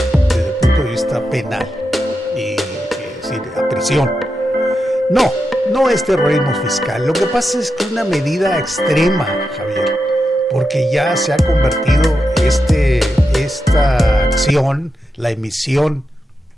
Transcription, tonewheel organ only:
0.62 G3 D4 E4 C5
0.95 A3 C4 E4 C5
1.44 A3 C4 E4 C5
1.93 A3 C4 E4 C5
3.23 A3 C4 E4 C5
3.56 A3 C4 F4 C5
4.05 A3 C4 F4 C5
4.54 A3 C4 F4 C5
5.84 A3 C4 F4 C5
6.17 G3 B3 D4 B4
6.66 G3 B3 D4 B4
7.15 G3 B3 D4 B4
8.45 G3 B3 D4 B4
8.78 G3 D4 E4 C5
9.27 G3 D4 E4 C5
9.76 G3 D4 E4 C5
11.06 G3 D4 E4 C5
11.38 A3 C4 E4 C5
11.87 A3 C4 E4 C5
12.36 A3 C4 E4 C5
13.67 A3 C4 E4 C5
13.99 A3 C4 F4 C5

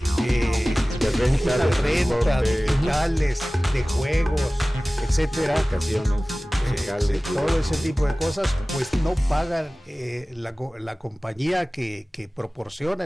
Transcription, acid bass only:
Already playing: D#2
0.18 D#3
0.29 G#3
0.42 F3
0.53 A#2
0.66 D#3
0.77 F2
0.90 F3
1.01 F2
1.14 F2
1.25 F2
1.49 F3
1.73 F2
1.86 D#2
2.10 D#3
2.21 G#3
2.34 F3
2.45 F3
2.69 D#3
2.82 C3
2.93 D#2
3.17 F2
3.41 F3
3.65 F2
3.78 D#2
4.02 D#3
4.13 G#3
4.26 F3
4.37 F3
4.61 D#3
4.74 C3
4.85 D#2
5.09 F2
5.33 F3
5.57 F2
5.70 D#2
5.94 D#3
6.05 G#3
6.18 F3
6.29 F3
6.53 D#3
6.66 C3
6.77 D#2
7.01 F2
7.25 F3
7.49 F2
7.62 D#2
7.86 D#3
7.97 G#3
8.10 F3
8.21 F2
8.45 F2
8.58 A#2
8.69 F3
8.93 F2
9.17 F2

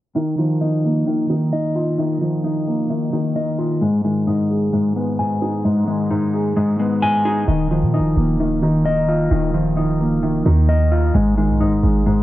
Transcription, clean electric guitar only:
0.15 D#3
0.38 D#3
0.61 D#4
1.07 D#3
1.30 D#3
1.53 D#5
1.76 F4
1.98 D#3
2.21 D#3
2.44 D#4
2.90 D#3
3.13 D#3
3.36 D#5
3.59 F4
3.81 G#3
4.05 G#3
4.27 D#4
4.73 G#3
4.96 G#3
5.19 G#5
5.42 G#4
5.65 G#3
5.88 G#3
6.11 D#4
6.56 G#3
6.79 G#3
7.02 G#5
7.25 G#4
7.48 D#3
7.71 D#3
7.94 D#4
8.40 D#3
8.62 D#3
8.85 D#5
9.08 F4
9.31 D#3
9.54 D#3
9.77 D#4
10.23 D#3
10.46 D#3
10.69 D#5
10.91 F4
11.14 G#3
11.38 G#3
11.60 D#4
12.06 G#3

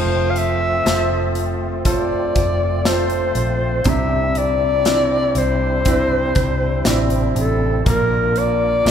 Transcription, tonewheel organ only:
Already playing: A3 C4 F4
3.84 C3 C4 D4 E4
7.84 A#3 D4 F4

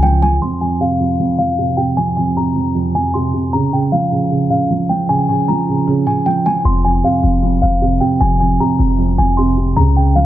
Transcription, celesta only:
0.03 G5
0.23 G#5
0.42 C6
0.61 G#5
0.81 F5
1.38 F5
1.77 G5
1.97 G#5
2.17 G#5
2.37 A#5
2.95 G#5
3.14 C6
3.53 A#5
3.73 G5
3.92 F5
4.50 F5
4.89 G5
5.09 G#5
5.29 G#5
5.48 A#5
6.07 G#5
6.26 G5
6.46 G#5
6.65 C6
6.85 G#5
7.04 F5
7.62 F5
8.00 G5
8.20 G#5
8.40 G#5
8.60 A#5
9.18 G#5
9.37 C6
9.76 A#5
9.97 G5
10.15 F5

